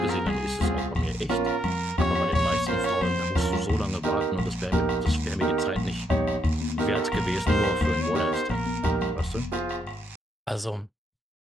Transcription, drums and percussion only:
0.09 bombo rim medium
0.09 short guiro medium
0.26 bombo rim medium
0.26 low conga medium
0.26 long guiro medium
0.60 bombo low medium
0.60 bombo rim medium
0.60 high conga medium
0.60 low conga medium
0.60 short guiro medium
0.78 bombo rim medium
0.78 short guiro medium
0.95 bombo low medium
0.95 bombo rim medium
0.95 long guiro medium
1.29 bombo rim medium
1.29 high conga medium
1.29 short guiro medium
1.46 bombo rim medium
1.46 short guiro medium
1.64 bombo rim medium
1.64 low conga medium
1.64 long guiro medium
1.98 bombo low medium
1.98 bombo rim medium
1.98 high conga medium
1.98 short guiro medium
2.15 bombo rim medium
2.15 short guiro medium
2.32 bombo low medium
2.32 bombo rim medium
2.32 low conga medium
2.32 long guiro medium
2.50 high conga medium
2.67 bombo rim medium
2.67 high conga medium
2.67 short guiro medium
2.83 bombo rim medium
2.83 short guiro medium
3.01 bombo rim medium
3.01 high conga medium
3.01 long guiro medium
3.35 bombo low medium
3.35 bombo rim medium
3.35 short guiro medium
3.53 bombo rim medium
3.53 low conga medium
3.53 short guiro medium
3.69 bombo low medium
3.69 bombo rim medium
3.69 long guiro medium
4.03 bombo rim medium
4.03 high conga medium
4.03 short guiro medium
4.21 bombo rim medium
4.21 short guiro medium
4.38 bombo rim medium
4.38 low conga medium
4.38 long guiro medium
4.72 bombo low medium
4.72 bombo rim medium
4.72 high conga medium
4.72 short guiro medium
4.89 bombo rim medium
4.89 short guiro medium
5.06 bombo low medium
5.06 bombo rim medium
5.06 low conga medium
5.06 long guiro medium
5.41 bombo rim medium
5.41 high conga medium
5.41 short guiro medium
5.58 bombo rim medium
5.58 short guiro medium
5.76 bombo rim medium
5.76 low conga medium
5.76 long guiro medium
6.10 bombo low medium
6.10 bombo rim medium
6.10 high conga medium
6.10 low conga medium
6.10 short guiro medium
6.27 bombo rim medium
6.27 short guiro medium
6.44 bombo low medium
6.44 bombo rim medium
6.44 long guiro medium
6.61 high conga medium
6.78 bombo rim medium
6.78 high conga medium
6.78 short guiro medium
6.95 bombo rim medium
6.95 short guiro medium
7.12 bombo rim medium
7.12 low conga medium
7.12 long guiro medium
7.47 bombo low medium
7.47 bombo rim medium
7.47 high conga medium
7.47 short guiro medium
7.64 bombo rim medium
7.64 short guiro medium
7.81 bombo low medium
7.81 bombo rim medium
7.81 low conga medium
7.81 long guiro medium
7.99 high conga medium
8.15 bombo rim medium
8.15 high conga medium
8.15 short guiro medium
8.32 bombo rim medium
8.32 short guiro medium
8.49 bombo rim medium
8.49 high conga medium
8.49 long guiro medium
8.66 high conga medium
8.84 bombo low medium
8.84 bombo rim medium
8.84 low conga medium
8.84 short guiro medium
9.01 bombo rim medium
9.01 low conga medium
9.01 short guiro medium
9.18 bombo low medium
9.18 bombo rim medium
9.18 long guiro medium
9.35 high conga medium
9.52 bombo rim medium
9.52 high conga medium
9.52 short guiro medium
9.69 bombo rim medium
9.69 short guiro medium
9.87 bombo rim medium
9.87 long guiro medium

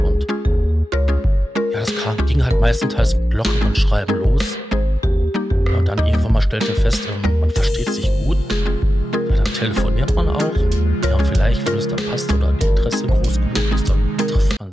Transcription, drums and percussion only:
0.45 kick medium
1.24 kick medium
1.87 cross-stick loud
1.87 snare loud
2.51 kick loud
2.98 kick medium
3.45 snare loud
3.77 kick loud
4.24 kick medium
4.40 cross-stick loud
4.40 snare loud
5.03 kick loud
5.51 kick medium
5.66 cross-stick medium
6.30 kick loud
6.61 snare medium
6.77 kick loud
6.93 cross-stick loud
6.93 snare loud
7.56 kick loud
7.56 crash medium
8.03 kick medium
8.50 snare loud
8.82 kick loud
9.30 kick medium
9.46 cross-stick loud
9.46 snare loud
10.08 kick loud
10.08 closed hi-hat medium
10.40 closed hi-hat medium
10.56 kick medium
10.72 closed hi-hat medium
11.03 closed hi-hat medium
11.35 kick loud
11.35 closed hi-hat medium
11.67 closed hi-hat medium
11.98 cross-stick loud
11.98 snare loud
11.98 closed hi-hat medium
12.29 closed hi-hat soft
12.61 kick loud
12.61 closed hi-hat medium
12.93 closed hi-hat medium
13.08 kick medium
13.24 closed hi-hat medium
13.55 snare loud
13.55 closed hi-hat medium
13.87 kick loud
13.87 closed hi-hat medium
14.19 closed hi-hat medium
14.35 kick loud
14.51 cross-stick loud
14.51 snare loud
14.51 closed hi-hat medium

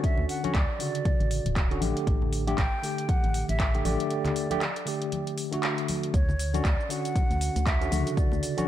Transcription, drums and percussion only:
0.04 kick loud
0.04 closed hi-hat medium
0.17 low conga medium
0.29 open hi-hat loud
0.44 closed hi-hat medium
0.44 high conga medium
0.55 kick loud
0.55 clap loud
0.55 closed hi-hat medium
0.80 open hi-hat loud
0.95 closed hi-hat medium
1.05 kick loud
1.05 closed hi-hat medium
1.05 high conga medium
1.20 closed hi-hat soft
1.31 open hi-hat loud
1.46 closed hi-hat medium
1.46 muted conga soft
1.56 kick loud
1.56 clap loud
1.56 closed hi-hat medium
1.71 closed hi-hat soft
1.82 open hi-hat loud
1.82 high conga medium
1.97 closed hi-hat soft
2.07 kick loud
2.07 closed hi-hat medium
2.22 low conga medium
2.33 open hi-hat loud
2.47 closed hi-hat medium
2.47 muted conga soft
2.47 high conga medium
2.58 kick loud
2.58 clap loud
2.58 closed hi-hat medium
2.83 open hi-hat loud
2.98 closed hi-hat medium
3.09 kick loud
3.09 closed hi-hat medium
3.09 high conga medium
3.24 closed hi-hat soft
3.34 open hi-hat loud
3.48 closed hi-hat medium
3.48 muted conga soft
3.60 kick loud
3.60 clap loud
3.60 closed hi-hat medium
3.74 closed hi-hat soft
3.74 muted conga medium
3.85 open hi-hat loud
3.85 high conga medium
4.00 closed hi-hat medium
4.11 closed hi-hat medium
4.25 clap soft
4.25 closed hi-hat soft
4.25 low conga medium
4.36 open hi-hat loud
4.51 closed hi-hat medium
4.51 muted conga soft
4.51 high conga medium
4.61 clap loud
4.61 closed hi-hat medium
4.76 closed hi-hat soft
4.87 open hi-hat loud
5.02 closed hi-hat medium
5.12 closed hi-hat medium
5.12 high conga medium
5.27 closed hi-hat soft
5.38 open hi-hat loud
5.53 closed hi-hat medium
5.53 muted conga soft
5.63 clap loud
5.63 closed hi-hat medium
5.78 closed hi-hat soft
5.88 open hi-hat loud
5.88 high conga medium
6.03 closed hi-hat medium
6.14 kick loud
6.14 closed hi-hat medium
6.14 cabasa soft
6.29 low conga medium
6.29 cabasa soft
6.39 open hi-hat loud
6.39 cabasa medium
6.54 closed hi-hat medium
6.54 muted conga soft
6.54 high conga medium
6.54 cabasa soft
6.65 kick loud
6.65 clap loud
6.65 closed hi-hat medium
6.65 cabasa soft
6.80 cabasa soft
6.90 open hi-hat loud
6.90 cabasa medium
7.05 closed hi-hat medium
7.05 cabasa soft
7.16 kick loud
7.16 closed hi-hat medium
7.16 high conga medium
7.16 cabasa soft
7.31 closed hi-hat soft
7.31 cabasa soft
7.41 open hi-hat loud
7.41 cabasa medium
7.56 closed hi-hat medium
7.56 muted conga soft
7.56 cabasa soft
7.66 kick loud
7.66 clap loud
7.66 closed hi-hat medium
7.66 cabasa soft
7.81 closed hi-hat soft
7.81 muted conga medium
7.81 cabasa soft
7.91 open hi-hat loud
7.91 high conga medium
7.91 cabasa medium
8.07 closed hi-hat medium
8.07 cabasa soft
8.17 kick loud
8.17 closed hi-hat medium
8.17 cabasa soft
8.32 low conga medium
8.32 cabasa soft
8.43 open hi-hat loud
8.43 cabasa medium
8.58 closed hi-hat medium
8.58 high conga loud
8.58 cabasa soft

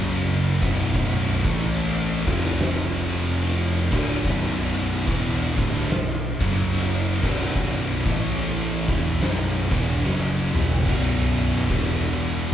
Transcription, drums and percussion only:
0.12 ride loud
0.62 kick loud
0.62 ride medium
0.95 kick loud
0.95 ride loud
1.45 kick loud
1.45 ride medium
1.77 ride loud
2.27 kick loud
2.27 crash loud
2.45 snare soft
2.61 snare loud
3.09 ride medium
3.42 ride loud
3.92 kick loud
3.92 crash loud
4.25 kick loud
4.75 ride medium
5.07 kick loud
5.07 ride loud
5.58 kick loud
5.58 ride medium
5.76 snare soft
5.91 snare loud
5.91 ride loud
6.41 kick loud
6.41 ride medium
6.74 ride loud
7.23 kick loud
7.23 crash loud
7.56 kick loud
8.06 kick loud
8.06 ride medium
8.38 ride loud
8.88 kick loud
8.88 ride medium
9.21 snare loud
9.21 ride medium
9.71 kick loud
9.71 ride medium
10.06 snare medium
10.55 mid tom medium
10.71 floor tom medium
10.87 kick loud
10.87 crash loud
10.87 crash medium
11.56 snare soft
11.70 kick medium
11.70 crash medium

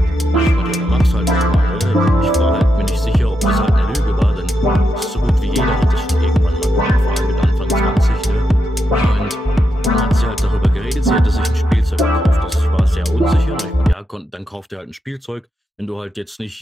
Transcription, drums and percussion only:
0.20 closed hi-hat medium
0.47 kick loud
0.74 closed hi-hat medium
1.00 kick loud
1.27 closed hi-hat medium
1.41 closed hi-hat soft
1.54 kick loud
1.81 closed hi-hat medium
2.07 kick loud
2.34 closed hi-hat medium
2.61 kick loud
2.88 closed hi-hat medium
3.15 kick loud
3.41 closed hi-hat medium
3.68 kick loud
3.95 closed hi-hat medium
4.22 kick loud
4.49 closed hi-hat medium
4.75 kick loud
5.02 closed hi-hat medium
5.29 kick loud
5.56 closed hi-hat medium
5.82 kick loud
6.09 closed hi-hat medium
6.36 kick loud
6.63 closed hi-hat medium
6.90 kick loud
7.16 closed hi-hat medium
7.43 kick loud
7.70 closed hi-hat medium
7.97 kick loud
8.23 closed hi-hat medium
8.50 kick loud
8.77 closed hi-hat medium
9.04 kick loud
9.31 closed hi-hat medium
9.57 kick loud
9.84 closed hi-hat medium
9.98 closed hi-hat soft
10.11 kick loud
10.38 closed hi-hat medium
10.65 kick loud
10.91 closed hi-hat medium
11.18 kick loud
11.45 closed hi-hat medium
11.72 kick loud
11.99 closed hi-hat medium
12.25 kick loud
12.52 closed hi-hat medium
12.79 kick loud
13.06 closed hi-hat medium
13.32 kick loud
13.59 closed hi-hat medium
13.86 kick loud

